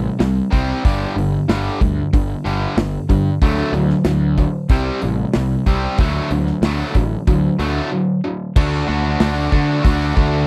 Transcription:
Already playing: C3 G3
0.19 C2 C3 G3, snare, open hi-hat
0.51 C2 C3 G3 C4, kick, open hi-hat
0.84 G1 G2 D3 G3, kick, open hi-hat
1.16 G1 G2 D3, open hi-hat
1.48 G1 G2 D3 G3, snare, open hi-hat
1.81 D2 G2 D3, kick, open hi-hat
2.13 G1 G2 D3, kick, open hi-hat
2.44 G1 G2 D3 G3, open hi-hat
2.77 G1 G2 D3, snare, open hi-hat
3.09 G2 D3, kick, open hi-hat
3.42 D2 D3 F#3 A3, kick, open hi-hat
3.73 D2 D3 F#3, open hi-hat
3.90 snare
4.05 D2 D3 F#3, snare, open hi-hat
4.38 D3 F#3, kick, open hi-hat
4.69 C2 C3 G3 C4, kick, open hi-hat
5.02 A1 C3 G3, open hi-hat
5.33 C2 C3 G3, snare, open hi-hat
5.66 C2 C3 G3 C4, kick, open hi-hat
5.98 D2 D3 F#3 A3, kick, open hi-hat
6.31 D2 D3 F#3, open hi-hat
6.47 snare
6.62 D2 D3 F#3 A3, snare, open hi-hat
6.95 A1 D3 F#3, kick, open hi-hat
7.27 D2 D3 F#3, kick, open hi-hat
7.59 D2 D3 F#3 A3, open hi-hat
7.92 D3 F#3
8.24 D3 F#3
8.56 D2 D3 A3 D4 F#4, kick, crash
8.87 D2 D3 A3 D4 F#4
9.20 D2 D3 A3 D4 F#4, snare, open hi-hat
9.51 D3 A3 D4 F#4, kick
9.83 D2 D3 A3 D4 F#4, kick, open hi-hat
10.15 D2 D3 A3 D4 F#4, kick

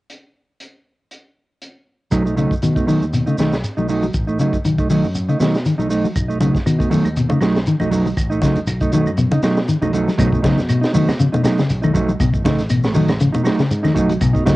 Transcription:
0.10 closed hi-hat
0.60 closed hi-hat
1.11 closed hi-hat
1.62 closed hi-hat
2.11 B1 F#3 A3 D#4, kick, closed hi-hat, shekere
2.25 A3 D#4, shekere
2.36 C#3 F#3 A3 D#4, closed hi-hat, shekere
2.51 kick, shekere
2.62 B2 D#3, closed hi-hat, shekere
2.75 A3 D#4, kick, closed hi-hat, shekere
2.87 D#3 F#3 A3 D#4, open hi-hat, shekere
3.02 D#2, closed hi-hat, shekere
3.13 B2, closed hi-hat, shekere
3.26 C#3 A3 D#4, shekere
3.38 B1 D#3 A3 D#4, snare, closed hi-hat, shekere
3.52 snare, closed hi-hat, shekere
3.64 closed hi-hat, shekere
3.77 B1 F#3 A3 D#4, shekere
3.88 F#3 A3 D#4, open hi-hat, shekere
4.03 F#3, shekere
4.14 A1, kick, closed hi-hat, shekere
4.27 A3 D#4, shekere
4.39 C#3 F#3 A3 D#4, closed hi-hat, shekere
4.53 kick, closed hi-hat, shekere
4.65 B1 D#3, closed hi-hat, shekere
4.78 A3 D#4, kick, closed hi-hat, shekere
4.90 D#3 F#3 A3 D#4, open hi-hat, shekere
5.04 F#2, shekere
5.15 muted clean electric guitar stroke, closed hi-hat, shekere
5.29 C#3 A3 D#4, closed hi-hat, shekere
5.39 B2 D#3 F#3 A3 D#4, snare, closed hi-hat, shekere
5.54 snare, shekere
5.65 D#3, closed hi-hat, shekere
5.78 B1 F#3 A3 D#4, shekere
5.89 A3 D#4, muted clean electric guitar stroke, open hi-hat, shekere
6.04 F#3, shekere
6.16 B1, kick, closed hi-hat, claves, shekere
6.28 A3 D#4, shekere
6.40 C#3 F#3 A3 D#4, closed hi-hat, high conga, shekere
6.55 muted fingered electric bass stroke, kick, snare, shekere
6.66 B2 D#3, closed hi-hat, claves, shekere
6.79 A3 D#4, kick, closed hi-hat, shekere
6.90 D#3 F#3 A3 D#4, open hi-hat, high conga, shekere
7.04 D#2, closed hi-hat, claves, shekere
7.16 B2, closed hi-hat, shekere
7.29 C#3 A3 D#4, high conga, shekere
7.41 B1 F#3 A3 D#4, muted clean electric guitar stroke, snare, closed hi-hat, claves, shekere
7.55 snare, closed hi-hat, shekere
7.66 D#3, closed hi-hat, shekere
7.80 B1 F#3 A3 D#4, high conga, claves, shekere
7.91 F#3 A3 D#4, open hi-hat, high conga, shekere
8.06 F#3, shekere
8.17 A1, kick, closed hi-hat, claves, shekere
8.30 A3 D#4, shekere
8.42 C#3 F#3 A3 D#4, kick, snare, closed hi-hat, high conga, shekere
8.56 closed hi-hat, high conga, shekere
8.67 B1, muted clean electric guitar stroke, closed hi-hat, claves, shekere
8.80 A3 D#4, kick, closed hi-hat, shekere
8.92 D#3 F#3 A3 D#4, closed hi-hat, high conga, shekere
9.06 F#2, claves, shekere
9.17 B2, closed hi-hat, high conga, shekere
9.31 C#3 D#4, closed hi-hat, high conga, shekere
9.43 B2 F#3 A3 D#4, muted clean electric guitar stroke, snare, closed hi-hat, claves, shekere
9.57 snare, shekere
9.68 D#3, closed hi-hat, shekere
9.82 B1 F#3 A3 D#4, high conga, claves, shekere
9.93 F#3 A3 D#4, closed hi-hat, high conga, shekere
10.08 F#3, snare, shekere
10.18 B1 B2 F#3 A3 D#4, kick, closed hi-hat, low conga, claves, shekere
10.32 B2 A3 D#4, kick, shekere
10.42 C#3 F#3 A3 D#4, kick, snare, closed hi-hat, high conga, shekere
10.58 snare, high conga, shekere
10.69 B2, closed hi-hat, claves, shekere
10.81 D#4, snare, shekere
10.93 D#3 F#3 A3 D#4, open hi-hat, high conga, low conga, shekere
11.08 snare, low conga, claves, shekere
11.19 C#3, closed hi-hat, high conga, shekere
11.32 B2 A3 D#4, muted fingered electric bass stroke, high conga, shekere
11.44 B2 F#3 A3 D#4, snare, closed hi-hat, claves, shekere
11.58 C#3, snare, shekere
11.69 B1, closed hi-hat, shekere
11.82 D#3 A3 D#4, high conga, claves, shekere
11.94 F#3 A3 D#4, kick, closed hi-hat, high conga, shekere
12.09 F#3, shekere
12.20 B1 B2, kick, closed hi-hat, low conga, claves, shekere
12.33 A1, kick, shekere
12.45 C#3 A3 D#4, muted clean electric guitar stroke, kick, snare, closed hi-hat, high conga, shekere
12.59 snare, closed hi-hat, shekere
12.69 B2, closed hi-hat, claves, shekere
12.83 A3, snare, shekere
12.94 D#3 F#3 A3 D#4, open hi-hat, high conga, low conga, shekere
13.08 snare, closed hi-hat, low conga, claves, shekere
13.20 C#3, closed hi-hat, high conga, shekere
13.32 B2 A3 D#4, high conga, shekere
13.43 F#3 A3 D#4, snare, closed hi-hat, claves, shekere
13.59 C#3, snare, closed hi-hat, shekere
13.71 G#2, closed hi-hat, shekere
13.83 D#3 A3 D#4, snare, high conga, claves, shekere
13.94 B1 F#3 A3 D#4, kick, closed hi-hat, high conga, shekere
14.09 F#3, closed hi-hat, shekere
14.21 B1 B2, kick, closed hi-hat, low conga, claves, shekere
14.33 B2 A3 D#4, kick, shekere
14.45 C#3 F#3 A3 D#4, kick, snare, closed hi-hat, high conga, shekere

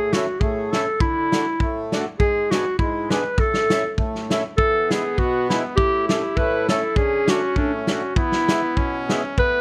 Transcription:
Already playing: A2 G#4
0.13 A3 C#4 E4 F#4, snare, hi-hat pedal
0.40 A2 G#4, kick
0.72 A3 C#4 E4 A4, snare, hi-hat pedal
1.00 D3 E4, kick
1.32 A3 D4 F#4, snare, hi-hat pedal
1.60 A2, kick
1.92 A3 D4 F#4, snare, hi-hat pedal
2.19 G#2 G#4, kick
2.50 B3 D4 F#4 G#4, snare, hi-hat pedal
2.79 G#2 E4, kick
3.10 B3 D4 G#4 B4, snare, hi-hat pedal
3.38 A2 A4, kick
3.54 snare
3.69 A3 C#4 E4, snare, hi-hat pedal
3.98 A2, kick
4.15 snare
4.30 A3 C#4 E4, snare, hi-hat pedal
4.57 E3 B3 A4, kick
4.90 G#3 B3 E4 G#4, snare, hi-hat pedal
5.18 B2 F#4, kick
5.50 G#3 B3 E4, snare, hi-hat pedal
5.76 A2 E4 G4, kick
6.08 A3 C#4 E4 G4, snare, hi-hat pedal
6.37 A2 B4, kick
6.69 A3 C#4 E4 A4, snare, hi-hat pedal
6.96 D3 C#4 G#4, kick
7.28 A3 D4 F#4, snare, hi-hat pedal
7.56 A2 D4, kick
7.87 A3 D4 F#4, snare, hi-hat pedal
8.15 E3 B3 E4, kick
8.32 snare
8.47 G#3 B3 E4, snare, hi-hat pedal
8.76 B2 C#4, kick
9.09 G#3 B3 E4, snare, hi-hat pedal
9.38 A2 B3 B4, kick

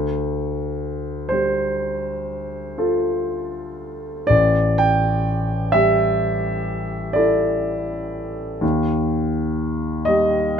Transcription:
Already playing: D2
1.29 G3 C5
2.78 F4 A4
4.27 A1 D5
4.78 G5
5.72 G3 E5
7.13 E4 A4 D5
8.61 D#2
10.05 G3 D#5

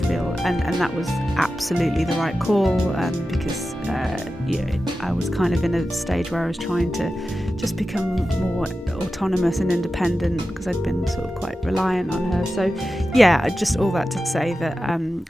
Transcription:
Already playing: C4
0.02 A#1 C3 A#3 D4 F4 A4 A#4 B4 F5, kick, closed hi-hat
0.11 C5
0.37 G5, closed hi-hat
0.59 kick
0.72 snare, closed hi-hat
1.07 C2 A5, snare, closed hi-hat
1.28 kick, snare, closed hi-hat
1.42 closed hi-hat
1.75 C2 F5, closed hi-hat
1.96 kick, closed hi-hat
2.08 G5, muted fingered electric bass stroke, snare, closed hi-hat
2.33 A#1
2.43 A#3 D4 F4 A4 D5, closed hi-hat
2.64 A#1 E5, kick, closed hi-hat
2.78 C2 E3 A#3 D4 E4 G4 C5, kick, closed hi-hat
3.01 snare
3.14 closed hi-hat
3.35 kick
3.48 snare, closed hi-hat
3.84 D2, closed hi-hat
4.05 kick, snare
4.18 closed hi-hat
4.40 C3
4.53 C2, closed hi-hat
4.72 C2, kick
4.87 snare, closed hi-hat
5.08 A#1
5.20 G1 A#3 D4 E4 G4 A4, closed hi-hat
5.43 A1, closed hi-hat
5.54 A#1 A#3 D4 F4 A#4, kick, closed hi-hat
5.78 cross-stick
5.90 D5, closed hi-hat
6.11 kick
6.24 cross-stick, closed hi-hat
6.58 A3 D4 F4 A#4 A#5, muted fingered electric bass stroke, open hi-hat
6.78 D2 A3 D4 F4 F#4, kick, closed hi-hat
6.88 G4
6.93 A5, closed hi-hat
7.16 muted fingered electric bass stroke
7.28 G1, closed hi-hat
7.48 kick
7.63 A1, cross-stick, closed hi-hat
7.95 F5, closed hi-hat
8.18 A1, kick
8.25 F5
8.29 A#1 C4 F4 A4 A#4 E5, kick, closed hi-hat
8.38 D4
8.66 closed hi-hat
8.87 kick, closed hi-hat
8.99 D5, cross-stick, closed hi-hat
9.34 A3 D4 F4 A#4, muted fingered electric bass stroke, cross-stick, closed hi-hat
9.55 D2 D4 F4 A4, kick, cross-stick
9.64 A#4
9.70 closed hi-hat
9.92 muted fingered electric bass stroke
10.04 G1, closed hi-hat
10.24 kick
10.39 A1, cross-stick, closed hi-hat
10.61 cross-stick
10.71 G1 F4 G4 A4 A#4, closed hi-hat
11.03 A#2 F3 G3 G4 E5, kick
11.07 F5, closed hi-hat
11.41 closed hi-hat
11.63 kick
11.75 A#5, cross-stick, closed hi-hat
12.09 A3 F4 G4 C5 A5, muted fingered electric bass stroke, cross-stick, closed hi-hat
12.31 A#1 A3 F4 G4 B4, kick, cross-stick
12.40 C5 A#5
12.46 closed hi-hat
12.67 muted fingered electric bass stroke
12.78 D2 G5, closed hi-hat
13.00 kick
13.12 G1 F5, cross-stick, closed hi-hat
13.47 G5, closed hi-hat
13.70 A#1, kick
13.81 C2 C3 D3 A#3 D4 E4 F4 A4 A#4 A5
13.90 F4
14.17 G5
14.51 A#5
14.85 C3 A3 D4 F4

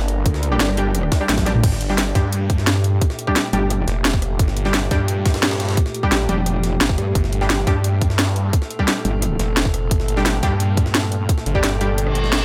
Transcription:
Already playing: G1 D3 A#3 D4
0.08 closed hi-hat
0.26 D2, kick, closed hi-hat
0.34 snare
0.43 closed hi-hat
0.52 G3 D4 G4
0.60 G1, snare, closed hi-hat
0.69 cross-stick
0.77 G3 D4 G4, closed hi-hat
0.95 cross-stick, closed hi-hat
1.03 cross-stick
1.12 kick, snare, closed hi-hat, open hi-hat
1.21 G3 D4 G4
1.29 A1, snare, closed hi-hat, open hi-hat, high tom
1.38 kick, snare, open hi-hat, high tom
1.46 G3 D4 G4, cross-stick, snare, closed hi-hat
1.55 mid tom
1.63 G1 A#2 A3 G4, kick, closed hi-hat, crash
1.72 snare
1.81 closed hi-hat
1.89 G3 D4 G4, snare
1.98 snare, closed hi-hat, open hi-hat
2.15 G2 G3 D4 G4, kick, snare, closed hi-hat
2.32 closed hi-hat
2.50 kick, closed hi-hat
2.58 snare
2.67 snare, closed hi-hat
2.76 cross-stick, snare
2.84 closed hi-hat
3.01 kick, closed hi-hat
3.10 snare
3.19 closed hi-hat
3.27 G3 D4 G4, kick
3.36 snare, closed hi-hat
3.53 G1 G3 D4 G4, closed hi-hat
3.70 cross-stick, closed hi-hat
3.88 F1, snare, closed hi-hat
4.05 snare, closed hi-hat
4.13 kick, snare
4.22 cross-stick, closed hi-hat
4.39 G1, kick, closed hi-hat
4.48 snare
4.57 closed hi-hat
4.65 G3 D4 G4, snare
4.74 snare, closed hi-hat, open hi-hat
4.91 G2 G3 D4 G4, kick, snare, closed hi-hat
5.08 closed hi-hat
5.25 kick, snare, closed hi-hat, open hi-hat
5.34 snare, open hi-hat
5.43 snare, closed hi-hat, open hi-hat
5.51 cross-stick, snare, open hi-hat
5.60 snare, closed hi-hat, open hi-hat
5.69 snare, open hi-hat
5.77 kick, closed hi-hat
5.86 snare
5.94 closed hi-hat
6.03 G3 D4 G4, kick
6.12 A1, snare, closed hi-hat
6.29 F1 G3 D4 G4, closed hi-hat
6.46 cross-stick, closed hi-hat
6.63 snare, closed hi-hat
6.81 G1, snare, closed hi-hat
6.89 kick, snare
6.98 G2, cross-stick, closed hi-hat
7.15 G1 A4, kick, closed hi-hat
7.24 snare
7.33 closed hi-hat
7.41 G3 D4 G4, snare
7.50 snare, closed hi-hat, open hi-hat
7.67 G2 G3 D4 G4, kick, snare, closed hi-hat
7.84 closed hi-hat
8.01 kick, closed hi-hat
8.10 snare
8.19 snare, closed hi-hat
8.27 cross-stick, snare
8.36 closed hi-hat
8.53 kick, closed hi-hat
8.62 snare
8.70 closed hi-hat
8.79 G3 D4 G4, kick
8.88 snare, closed hi-hat
9.05 G1, closed hi-hat
9.22 cross-stick, closed hi-hat
9.39 F1, snare, closed hi-hat
9.57 snare, closed hi-hat
9.65 kick, snare
9.74 cross-stick, closed hi-hat
9.91 G1, kick, closed hi-hat
10.00 snare
10.08 closed hi-hat
10.17 G3 D4 G4, snare
10.26 snare, closed hi-hat, open hi-hat
10.43 G2 G3 D4 G4, kick, snare, closed hi-hat
10.60 closed hi-hat
10.77 kick, closed hi-hat
10.86 snare
10.94 snare, closed hi-hat
11.03 cross-stick, snare
11.12 closed hi-hat
11.29 kick, closed hi-hat
11.38 snare
11.46 G1, closed hi-hat
11.55 G3 D4 G4, kick
11.64 snare, closed hi-hat
11.81 G3 D4 G4, closed hi-hat
11.98 cross-stick, closed hi-hat, reverse cymbal
12.07 cross-stick
12.15 closed hi-hat
12.24 snare
12.32 snare, closed hi-hat, open hi-hat

